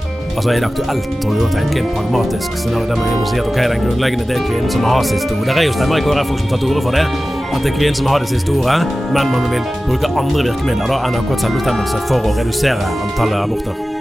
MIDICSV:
0, 0, Header, 1, 5, 480
1, 0, Start_track
1, 0, Tempo, 278164
1, 22, Time_signature, 4, 2, 24, 8
1, 23013, End_track
2, 0, Start_track
2, 0, Title_t, "Tenor saxophone"
2, 0, Program_c, 0, 66
2, 90, Note_on_c, 0, 60, 72
2, 820, Note_off_c, 0, 60, 0
2, 1280, Note_on_c, 0, 63, 94
2, 1527, Note_on_c, 0, 60, 71
2, 1553, Note_off_c, 0, 63, 0
2, 2238, Note_off_c, 0, 60, 0
2, 2248, Note_on_c, 0, 63, 98
2, 2944, Note_on_c, 0, 60, 71
2, 2970, Note_off_c, 0, 63, 0
2, 3686, Note_off_c, 0, 60, 0
2, 4145, Note_on_c, 0, 65, 73
2, 4365, Note_on_c, 0, 62, 73
2, 4391, Note_off_c, 0, 65, 0
2, 5093, Note_off_c, 0, 62, 0
2, 5103, Note_on_c, 0, 65, 107
2, 5795, Note_on_c, 0, 62, 86
2, 5820, Note_off_c, 0, 65, 0
2, 6551, Note_off_c, 0, 62, 0
2, 7508, Note_on_c, 0, 67, 92
2, 7751, Note_on_c, 0, 65, 73
2, 7777, Note_off_c, 0, 67, 0
2, 7917, Note_on_c, 0, 63, 81
2, 7942, Note_off_c, 0, 65, 0
2, 8089, Note_on_c, 0, 65, 69
2, 8114, Note_off_c, 0, 63, 0
2, 8241, Note_on_c, 0, 67, 103
2, 8267, Note_off_c, 0, 65, 0
2, 8493, Note_off_c, 0, 67, 0
2, 8509, Note_on_c, 0, 62, 87
2, 8727, Note_on_c, 0, 60, 84
2, 8753, Note_off_c, 0, 62, 0
2, 8956, Note_off_c, 0, 60, 0
2, 8967, Note_on_c, 0, 62, 87
2, 9190, Note_on_c, 0, 63, 78
2, 9216, Note_off_c, 0, 62, 0
2, 9447, Note_off_c, 0, 63, 0
2, 9467, Note_on_c, 0, 65, 91
2, 9668, Note_on_c, 0, 67, 95
2, 9693, Note_off_c, 0, 65, 0
2, 11081, Note_off_c, 0, 67, 0
2, 12050, Note_on_c, 0, 67, 95
2, 12745, Note_off_c, 0, 67, 0
2, 12801, Note_on_c, 0, 65, 84
2, 12973, Note_off_c, 0, 65, 0
2, 15883, Note_on_c, 0, 65, 94
2, 16582, Note_off_c, 0, 65, 0
2, 16646, Note_on_c, 0, 63, 95
2, 16756, Note_off_c, 0, 63, 0
2, 18085, Note_on_c, 0, 67, 87
2, 18329, Note_on_c, 0, 68, 93
2, 18355, Note_off_c, 0, 67, 0
2, 18447, Note_on_c, 0, 70, 95
2, 18473, Note_off_c, 0, 68, 0
2, 18619, Note_on_c, 0, 68, 83
2, 18645, Note_off_c, 0, 70, 0
2, 18775, Note_on_c, 0, 67, 85
2, 18801, Note_off_c, 0, 68, 0
2, 19030, Note_on_c, 0, 65, 98
2, 19056, Note_off_c, 0, 67, 0
2, 19248, Note_on_c, 0, 63, 85
2, 19274, Note_off_c, 0, 65, 0
2, 19502, Note_on_c, 0, 67, 96
2, 19528, Note_off_c, 0, 63, 0
2, 19745, Note_on_c, 0, 65, 88
2, 19771, Note_off_c, 0, 67, 0
2, 19991, Note_off_c, 0, 65, 0
2, 20001, Note_on_c, 0, 67, 99
2, 21081, Note_off_c, 0, 67, 0
2, 21942, Note_on_c, 0, 63, 84
2, 22162, Note_on_c, 0, 65, 91
2, 22188, Note_off_c, 0, 63, 0
2, 22907, Note_on_c, 0, 67, 107
2, 22933, Note_off_c, 0, 65, 0
2, 23013, Note_off_c, 0, 67, 0
2, 23013, End_track
3, 0, Start_track
3, 0, Title_t, "Grand piano"
3, 0, Program_c, 1, 0
3, 796, Note_on_c, 1, 53, 68
3, 807, Note_on_c, 1, 58, 64
3, 808, Note_on_c, 1, 63, 59
3, 814, Note_on_c, 1, 69, 75
3, 967, Note_off_c, 1, 53, 0
3, 973, Note_off_c, 1, 58, 0
3, 973, Note_off_c, 1, 63, 0
3, 977, Note_off_c, 1, 69, 0
3, 2685, Note_on_c, 1, 58, 74
3, 2692, Note_on_c, 1, 63, 64
3, 2708, Note_on_c, 1, 74, 79
3, 2713, Note_on_c, 1, 69, 69
3, 2871, Note_off_c, 1, 58, 0
3, 2875, Note_off_c, 1, 63, 0
3, 2883, Note_off_c, 1, 74, 0
3, 2885, Note_off_c, 1, 69, 0
3, 3657, Note_on_c, 1, 60, 69
3, 3658, Note_on_c, 1, 55, 72
3, 3668, Note_on_c, 1, 65, 68
3, 3679, Note_on_c, 1, 67, 79
3, 3837, Note_off_c, 1, 60, 0
3, 3838, Note_off_c, 1, 55, 0
3, 3843, Note_off_c, 1, 65, 0
3, 3848, Note_off_c, 1, 67, 0
3, 3854, Note_on_c, 1, 57, 61
3, 3856, Note_on_c, 1, 62, 52
3, 3875, Note_on_c, 1, 67, 57
3, 3883, Note_on_c, 1, 72, 62
3, 4113, Note_off_c, 1, 57, 0
3, 4114, Note_off_c, 1, 62, 0
3, 4123, Note_off_c, 1, 67, 0
3, 4127, Note_off_c, 1, 72, 0
3, 5279, Note_on_c, 1, 55, 60
3, 5292, Note_on_c, 1, 60, 64
3, 5298, Note_on_c, 1, 65, 54
3, 5311, Note_on_c, 1, 72, 75
3, 5545, Note_off_c, 1, 55, 0
3, 5552, Note_off_c, 1, 60, 0
3, 5554, Note_off_c, 1, 65, 0
3, 5561, Note_off_c, 1, 72, 0
3, 6520, Note_on_c, 1, 55, 66
3, 6531, Note_on_c, 1, 60, 58
3, 6532, Note_on_c, 1, 65, 57
3, 6537, Note_on_c, 1, 69, 83
3, 6708, Note_off_c, 1, 55, 0
3, 6713, Note_off_c, 1, 60, 0
3, 6714, Note_off_c, 1, 65, 0
3, 6716, Note_off_c, 1, 69, 0
3, 7986, Note_on_c, 1, 55, 81
3, 7991, Note_on_c, 1, 60, 69
3, 7991, Note_on_c, 1, 65, 66
3, 8002, Note_on_c, 1, 69, 84
3, 8620, Note_off_c, 1, 55, 0
3, 8623, Note_off_c, 1, 60, 0
3, 8623, Note_off_c, 1, 65, 0
3, 8628, Note_off_c, 1, 69, 0
3, 9890, Note_on_c, 1, 55, 77
3, 9906, Note_on_c, 1, 60, 72
3, 9914, Note_on_c, 1, 65, 75
3, 9924, Note_on_c, 1, 69, 92
3, 10532, Note_off_c, 1, 55, 0
3, 10540, Note_off_c, 1, 60, 0
3, 10544, Note_off_c, 1, 65, 0
3, 10549, Note_off_c, 1, 69, 0
3, 11526, Note_on_c, 1, 55, 63
3, 11533, Note_on_c, 1, 60, 57
3, 11545, Note_on_c, 1, 65, 56
3, 11553, Note_on_c, 1, 69, 67
3, 11787, Note_off_c, 1, 55, 0
3, 11790, Note_off_c, 1, 60, 0
3, 11796, Note_off_c, 1, 65, 0
3, 11800, Note_off_c, 1, 69, 0
3, 13228, Note_on_c, 1, 53, 65
3, 13237, Note_on_c, 1, 58, 64
3, 13260, Note_on_c, 1, 63, 68
3, 13262, Note_on_c, 1, 68, 75
3, 13420, Note_off_c, 1, 53, 0
3, 13425, Note_off_c, 1, 58, 0
3, 13436, Note_off_c, 1, 63, 0
3, 13437, Note_off_c, 1, 68, 0
3, 15178, Note_on_c, 1, 55, 79
3, 15188, Note_on_c, 1, 60, 76
3, 15189, Note_on_c, 1, 65, 75
3, 15196, Note_on_c, 1, 70, 84
3, 15816, Note_off_c, 1, 55, 0
3, 15822, Note_off_c, 1, 60, 0
3, 15822, Note_off_c, 1, 65, 0
3, 15825, Note_off_c, 1, 70, 0
3, 17293, Note_on_c, 1, 53, 62
3, 17303, Note_on_c, 1, 58, 61
3, 17307, Note_on_c, 1, 63, 52
3, 17310, Note_on_c, 1, 68, 67
3, 18619, Note_off_c, 1, 53, 0
3, 18624, Note_off_c, 1, 58, 0
3, 18626, Note_off_c, 1, 63, 0
3, 18628, Note_off_c, 1, 68, 0
3, 19219, Note_on_c, 1, 53, 61
3, 19227, Note_on_c, 1, 58, 61
3, 19230, Note_on_c, 1, 63, 65
3, 19234, Note_on_c, 1, 56, 66
3, 20543, Note_off_c, 1, 53, 0
3, 20547, Note_off_c, 1, 58, 0
3, 20548, Note_off_c, 1, 63, 0
3, 20550, Note_off_c, 1, 56, 0
3, 21132, Note_on_c, 1, 53, 64
3, 21137, Note_on_c, 1, 58, 57
3, 21149, Note_on_c, 1, 63, 62
3, 21153, Note_on_c, 1, 68, 72
3, 21392, Note_off_c, 1, 53, 0
3, 21395, Note_off_c, 1, 58, 0
3, 21401, Note_off_c, 1, 63, 0
3, 21403, Note_off_c, 1, 68, 0
3, 22088, Note_on_c, 1, 53, 70
3, 22098, Note_on_c, 1, 58, 56
3, 22103, Note_on_c, 1, 68, 78
3, 22107, Note_on_c, 1, 63, 57
3, 22351, Note_off_c, 1, 53, 0
3, 22356, Note_off_c, 1, 58, 0
3, 22358, Note_off_c, 1, 68, 0
3, 22361, Note_off_c, 1, 63, 0
3, 23013, End_track
4, 0, Start_track
4, 0, Title_t, "Upright bass"
4, 0, Program_c, 2, 32
4, 13, Note_on_c, 2, 39, 79
4, 483, Note_off_c, 2, 39, 0
4, 491, Note_on_c, 2, 43, 92
4, 962, Note_off_c, 2, 43, 0
4, 970, Note_on_c, 2, 46, 84
4, 1436, Note_off_c, 2, 46, 0
4, 1447, Note_on_c, 2, 45, 82
4, 1910, Note_off_c, 2, 45, 0
4, 1921, Note_on_c, 2, 43, 79
4, 2396, Note_off_c, 2, 43, 0
4, 2406, Note_on_c, 2, 41, 92
4, 2879, Note_off_c, 2, 41, 0
4, 2886, Note_on_c, 2, 39, 79
4, 3347, Note_off_c, 2, 39, 0
4, 3358, Note_on_c, 2, 38, 85
4, 3501, Note_on_c, 2, 36, 57
4, 3527, Note_off_c, 2, 38, 0
4, 3661, Note_off_c, 2, 36, 0
4, 3671, Note_on_c, 2, 34, 68
4, 3817, Note_off_c, 2, 34, 0
4, 3827, Note_on_c, 2, 36, 84
4, 4300, Note_off_c, 2, 36, 0
4, 4310, Note_on_c, 2, 38, 94
4, 4785, Note_off_c, 2, 38, 0
4, 4795, Note_on_c, 2, 34, 85
4, 5256, Note_off_c, 2, 34, 0
4, 5267, Note_on_c, 2, 31, 86
4, 5748, Note_off_c, 2, 31, 0
4, 5756, Note_on_c, 2, 33, 82
4, 6233, Note_off_c, 2, 33, 0
4, 6253, Note_on_c, 2, 36, 94
4, 6721, Note_off_c, 2, 36, 0
4, 6730, Note_on_c, 2, 38, 88
4, 7190, Note_off_c, 2, 38, 0
4, 7200, Note_on_c, 2, 39, 95
4, 7674, Note_off_c, 2, 39, 0
4, 7684, Note_on_c, 2, 41, 85
4, 8151, Note_off_c, 2, 41, 0
4, 8161, Note_on_c, 2, 43, 84
4, 8320, Note_off_c, 2, 43, 0
4, 8320, Note_on_c, 2, 41, 70
4, 8476, Note_off_c, 2, 41, 0
4, 8487, Note_on_c, 2, 38, 71
4, 8627, Note_off_c, 2, 38, 0
4, 8638, Note_on_c, 2, 45, 96
4, 9102, Note_off_c, 2, 45, 0
4, 9112, Note_on_c, 2, 43, 80
4, 9584, Note_off_c, 2, 43, 0
4, 9594, Note_on_c, 2, 41, 89
4, 10065, Note_off_c, 2, 41, 0
4, 10076, Note_on_c, 2, 46, 99
4, 10543, Note_off_c, 2, 46, 0
4, 10553, Note_on_c, 2, 45, 101
4, 11009, Note_off_c, 2, 45, 0
4, 11020, Note_on_c, 2, 43, 102
4, 11503, Note_off_c, 2, 43, 0
4, 11524, Note_on_c, 2, 41, 84
4, 11989, Note_off_c, 2, 41, 0
4, 12000, Note_on_c, 2, 39, 101
4, 12467, Note_off_c, 2, 39, 0
4, 12478, Note_on_c, 2, 37, 91
4, 12627, Note_off_c, 2, 37, 0
4, 12627, Note_on_c, 2, 36, 51
4, 12780, Note_off_c, 2, 36, 0
4, 12791, Note_on_c, 2, 33, 74
4, 12942, Note_off_c, 2, 33, 0
4, 12953, Note_on_c, 2, 36, 89
4, 13429, Note_off_c, 2, 36, 0
4, 13453, Note_on_c, 2, 34, 85
4, 13909, Note_off_c, 2, 34, 0
4, 13920, Note_on_c, 2, 39, 89
4, 14383, Note_off_c, 2, 39, 0
4, 14393, Note_on_c, 2, 41, 87
4, 14870, Note_off_c, 2, 41, 0
4, 14879, Note_on_c, 2, 44, 92
4, 15350, Note_off_c, 2, 44, 0
4, 15360, Note_on_c, 2, 46, 87
4, 15813, Note_off_c, 2, 46, 0
4, 15823, Note_on_c, 2, 48, 102
4, 16306, Note_off_c, 2, 48, 0
4, 16313, Note_on_c, 2, 41, 86
4, 16791, Note_off_c, 2, 41, 0
4, 16803, Note_on_c, 2, 43, 98
4, 16970, Note_off_c, 2, 43, 0
4, 16970, Note_on_c, 2, 41, 61
4, 17124, Note_off_c, 2, 41, 0
4, 17134, Note_on_c, 2, 37, 70
4, 17285, Note_off_c, 2, 37, 0
4, 17305, Note_on_c, 2, 41, 90
4, 17768, Note_off_c, 2, 41, 0
4, 17788, Note_on_c, 2, 39, 96
4, 18249, Note_off_c, 2, 39, 0
4, 18271, Note_on_c, 2, 37, 90
4, 18731, Note_off_c, 2, 37, 0
4, 18741, Note_on_c, 2, 34, 92
4, 19206, Note_off_c, 2, 34, 0
4, 19227, Note_on_c, 2, 29, 84
4, 19689, Note_off_c, 2, 29, 0
4, 19704, Note_on_c, 2, 32, 99
4, 20162, Note_off_c, 2, 32, 0
4, 20172, Note_on_c, 2, 36, 90
4, 20642, Note_off_c, 2, 36, 0
4, 20659, Note_on_c, 2, 37, 91
4, 21121, Note_off_c, 2, 37, 0
4, 21131, Note_on_c, 2, 34, 91
4, 21602, Note_off_c, 2, 34, 0
4, 21613, Note_on_c, 2, 36, 92
4, 21778, Note_off_c, 2, 36, 0
4, 21778, Note_on_c, 2, 34, 67
4, 21919, Note_off_c, 2, 34, 0
4, 21930, Note_on_c, 2, 32, 71
4, 22084, Note_off_c, 2, 32, 0
4, 22091, Note_on_c, 2, 37, 84
4, 22562, Note_off_c, 2, 37, 0
4, 22577, Note_on_c, 2, 39, 91
4, 23013, Note_off_c, 2, 39, 0
4, 23013, End_track
5, 0, Start_track
5, 0, Title_t, "Drums"
5, 27, Note_on_c, 9, 51, 61
5, 199, Note_off_c, 9, 51, 0
5, 322, Note_on_c, 9, 38, 38
5, 495, Note_off_c, 9, 38, 0
5, 514, Note_on_c, 9, 44, 59
5, 514, Note_on_c, 9, 51, 68
5, 687, Note_off_c, 9, 44, 0
5, 687, Note_off_c, 9, 51, 0
5, 978, Note_on_c, 9, 51, 57
5, 1150, Note_off_c, 9, 51, 0
5, 1448, Note_on_c, 9, 44, 47
5, 1448, Note_on_c, 9, 51, 69
5, 1621, Note_off_c, 9, 44, 0
5, 1621, Note_off_c, 9, 51, 0
5, 1927, Note_on_c, 9, 51, 57
5, 2100, Note_off_c, 9, 51, 0
5, 2214, Note_on_c, 9, 38, 46
5, 2387, Note_off_c, 9, 38, 0
5, 2412, Note_on_c, 9, 44, 56
5, 2412, Note_on_c, 9, 51, 66
5, 2585, Note_off_c, 9, 44, 0
5, 2585, Note_off_c, 9, 51, 0
5, 2706, Note_on_c, 9, 38, 47
5, 2878, Note_off_c, 9, 38, 0
5, 2890, Note_on_c, 9, 51, 62
5, 3054, Note_on_c, 9, 38, 28
5, 3062, Note_off_c, 9, 51, 0
5, 3223, Note_off_c, 9, 38, 0
5, 3223, Note_on_c, 9, 38, 43
5, 3375, Note_on_c, 9, 44, 53
5, 3375, Note_on_c, 9, 51, 69
5, 3396, Note_off_c, 9, 38, 0
5, 3545, Note_on_c, 9, 38, 28
5, 3547, Note_off_c, 9, 44, 0
5, 3547, Note_off_c, 9, 51, 0
5, 3695, Note_off_c, 9, 38, 0
5, 3695, Note_on_c, 9, 38, 44
5, 3856, Note_on_c, 9, 51, 55
5, 3867, Note_off_c, 9, 38, 0
5, 4029, Note_off_c, 9, 51, 0
5, 4335, Note_on_c, 9, 44, 59
5, 4335, Note_on_c, 9, 51, 68
5, 4503, Note_on_c, 9, 38, 28
5, 4508, Note_off_c, 9, 44, 0
5, 4508, Note_off_c, 9, 51, 0
5, 4614, Note_on_c, 9, 51, 75
5, 4659, Note_off_c, 9, 38, 0
5, 4659, Note_on_c, 9, 38, 48
5, 4787, Note_off_c, 9, 51, 0
5, 4808, Note_off_c, 9, 38, 0
5, 4808, Note_on_c, 9, 38, 38
5, 4980, Note_off_c, 9, 38, 0
5, 5093, Note_on_c, 9, 36, 62
5, 5096, Note_on_c, 9, 51, 71
5, 5266, Note_off_c, 9, 36, 0
5, 5269, Note_off_c, 9, 51, 0
5, 5298, Note_on_c, 9, 44, 53
5, 5471, Note_off_c, 9, 44, 0
5, 5780, Note_on_c, 9, 51, 60
5, 5953, Note_off_c, 9, 51, 0
5, 6066, Note_on_c, 9, 38, 56
5, 6238, Note_off_c, 9, 38, 0
5, 6262, Note_on_c, 9, 44, 60
5, 6262, Note_on_c, 9, 51, 72
5, 6434, Note_off_c, 9, 44, 0
5, 6434, Note_off_c, 9, 51, 0
5, 6739, Note_on_c, 9, 51, 64
5, 6911, Note_off_c, 9, 51, 0
5, 7220, Note_on_c, 9, 44, 51
5, 7220, Note_on_c, 9, 51, 62
5, 7393, Note_off_c, 9, 44, 0
5, 7393, Note_off_c, 9, 51, 0
5, 7507, Note_on_c, 9, 38, 44
5, 7507, Note_on_c, 9, 51, 51
5, 7680, Note_off_c, 9, 38, 0
5, 7680, Note_off_c, 9, 51, 0
5, 7703, Note_on_c, 9, 51, 54
5, 7876, Note_off_c, 9, 51, 0
5, 7978, Note_on_c, 9, 36, 59
5, 8150, Note_off_c, 9, 36, 0
5, 8175, Note_on_c, 9, 44, 55
5, 8175, Note_on_c, 9, 51, 77
5, 8347, Note_off_c, 9, 44, 0
5, 8347, Note_off_c, 9, 51, 0
5, 8441, Note_on_c, 9, 51, 54
5, 8614, Note_off_c, 9, 51, 0
5, 8635, Note_on_c, 9, 51, 62
5, 8808, Note_off_c, 9, 51, 0
5, 9117, Note_on_c, 9, 44, 52
5, 9117, Note_on_c, 9, 51, 65
5, 9290, Note_off_c, 9, 44, 0
5, 9290, Note_off_c, 9, 51, 0
5, 9412, Note_on_c, 9, 51, 50
5, 9584, Note_off_c, 9, 51, 0
5, 9604, Note_on_c, 9, 51, 67
5, 9777, Note_off_c, 9, 51, 0
5, 9881, Note_on_c, 9, 51, 50
5, 10053, Note_off_c, 9, 51, 0
5, 10077, Note_on_c, 9, 38, 38
5, 10077, Note_on_c, 9, 44, 55
5, 10077, Note_on_c, 9, 51, 69
5, 10249, Note_off_c, 9, 38, 0
5, 10249, Note_off_c, 9, 44, 0
5, 10249, Note_off_c, 9, 51, 0
5, 10360, Note_on_c, 9, 51, 56
5, 10362, Note_on_c, 9, 36, 65
5, 10532, Note_off_c, 9, 51, 0
5, 10535, Note_off_c, 9, 36, 0
5, 10557, Note_on_c, 9, 51, 74
5, 10730, Note_off_c, 9, 51, 0
5, 10843, Note_on_c, 9, 36, 70
5, 11016, Note_off_c, 9, 36, 0
5, 11032, Note_on_c, 9, 44, 59
5, 11032, Note_on_c, 9, 51, 67
5, 11204, Note_off_c, 9, 44, 0
5, 11204, Note_off_c, 9, 51, 0
5, 11320, Note_on_c, 9, 51, 51
5, 11493, Note_off_c, 9, 51, 0
5, 11512, Note_on_c, 9, 51, 57
5, 11684, Note_off_c, 9, 51, 0
5, 11814, Note_on_c, 9, 38, 31
5, 11987, Note_off_c, 9, 38, 0
5, 12003, Note_on_c, 9, 44, 58
5, 12003, Note_on_c, 9, 51, 75
5, 12176, Note_off_c, 9, 44, 0
5, 12176, Note_off_c, 9, 51, 0
5, 12302, Note_on_c, 9, 38, 72
5, 12302, Note_on_c, 9, 51, 51
5, 12475, Note_off_c, 9, 38, 0
5, 12475, Note_off_c, 9, 51, 0
5, 12496, Note_on_c, 9, 38, 49
5, 12669, Note_off_c, 9, 38, 0
5, 12982, Note_on_c, 9, 38, 80
5, 12982, Note_on_c, 9, 44, 57
5, 13154, Note_off_c, 9, 38, 0
5, 13154, Note_off_c, 9, 44, 0
5, 13262, Note_on_c, 9, 43, 86
5, 13435, Note_off_c, 9, 43, 0
5, 13453, Note_on_c, 9, 36, 68
5, 13461, Note_on_c, 9, 49, 73
5, 13625, Note_off_c, 9, 36, 0
5, 13634, Note_off_c, 9, 49, 0
5, 13938, Note_on_c, 9, 44, 55
5, 13938, Note_on_c, 9, 51, 68
5, 14110, Note_off_c, 9, 44, 0
5, 14110, Note_off_c, 9, 51, 0
5, 14211, Note_on_c, 9, 51, 47
5, 14383, Note_off_c, 9, 51, 0
5, 14404, Note_on_c, 9, 51, 62
5, 14576, Note_off_c, 9, 51, 0
5, 14703, Note_on_c, 9, 38, 38
5, 14875, Note_off_c, 9, 38, 0
5, 14883, Note_on_c, 9, 44, 64
5, 14883, Note_on_c, 9, 51, 74
5, 15056, Note_off_c, 9, 44, 0
5, 15056, Note_off_c, 9, 51, 0
5, 15173, Note_on_c, 9, 51, 50
5, 15345, Note_off_c, 9, 51, 0
5, 15357, Note_on_c, 9, 51, 62
5, 15529, Note_off_c, 9, 51, 0
5, 15842, Note_on_c, 9, 44, 56
5, 15842, Note_on_c, 9, 51, 75
5, 16015, Note_off_c, 9, 44, 0
5, 16015, Note_off_c, 9, 51, 0
5, 16115, Note_on_c, 9, 51, 54
5, 16287, Note_off_c, 9, 51, 0
5, 16307, Note_on_c, 9, 51, 60
5, 16480, Note_off_c, 9, 51, 0
5, 16594, Note_on_c, 9, 38, 38
5, 16767, Note_off_c, 9, 38, 0
5, 16807, Note_on_c, 9, 44, 56
5, 16807, Note_on_c, 9, 51, 69
5, 16979, Note_off_c, 9, 44, 0
5, 16979, Note_off_c, 9, 51, 0
5, 17095, Note_on_c, 9, 51, 54
5, 17268, Note_off_c, 9, 51, 0
5, 17282, Note_on_c, 9, 51, 64
5, 17455, Note_off_c, 9, 51, 0
5, 17762, Note_on_c, 9, 44, 66
5, 17762, Note_on_c, 9, 51, 79
5, 17935, Note_off_c, 9, 44, 0
5, 17935, Note_off_c, 9, 51, 0
5, 18045, Note_on_c, 9, 51, 50
5, 18218, Note_off_c, 9, 51, 0
5, 18248, Note_on_c, 9, 51, 66
5, 18421, Note_off_c, 9, 51, 0
5, 18733, Note_on_c, 9, 44, 55
5, 18733, Note_on_c, 9, 51, 66
5, 18905, Note_off_c, 9, 44, 0
5, 18905, Note_off_c, 9, 51, 0
5, 19213, Note_on_c, 9, 51, 61
5, 19385, Note_off_c, 9, 51, 0
5, 19698, Note_on_c, 9, 44, 57
5, 19698, Note_on_c, 9, 51, 69
5, 19871, Note_off_c, 9, 44, 0
5, 19871, Note_off_c, 9, 51, 0
5, 20167, Note_on_c, 9, 51, 70
5, 20340, Note_off_c, 9, 51, 0
5, 20654, Note_on_c, 9, 44, 53
5, 20654, Note_on_c, 9, 51, 62
5, 20826, Note_off_c, 9, 44, 0
5, 20826, Note_off_c, 9, 51, 0
5, 20935, Note_on_c, 9, 51, 56
5, 21107, Note_off_c, 9, 51, 0
5, 21122, Note_on_c, 9, 51, 61
5, 21294, Note_off_c, 9, 51, 0
5, 21613, Note_on_c, 9, 44, 66
5, 21613, Note_on_c, 9, 51, 73
5, 21786, Note_off_c, 9, 44, 0
5, 21786, Note_off_c, 9, 51, 0
5, 22094, Note_on_c, 9, 51, 73
5, 22267, Note_off_c, 9, 51, 0
5, 22376, Note_on_c, 9, 38, 43
5, 22548, Note_off_c, 9, 38, 0
5, 22583, Note_on_c, 9, 44, 60
5, 22583, Note_on_c, 9, 51, 70
5, 22755, Note_off_c, 9, 44, 0
5, 22755, Note_off_c, 9, 51, 0
5, 22877, Note_on_c, 9, 51, 54
5, 23013, Note_off_c, 9, 51, 0
5, 23013, End_track
0, 0, End_of_file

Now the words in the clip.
Altså Er det aktuelt tror du, å tenke en pragmatisk scenario der man må si at ok, den grunnleggende det er kvinnen som har ha siste ord? Det er jo stemmer i KrF som tar til orde for det, at det er kvinnen som har det siste ordet, men man vil bruke andre virkemidler da enn akkurat selvbestemmelse for å redusere antallet aborter.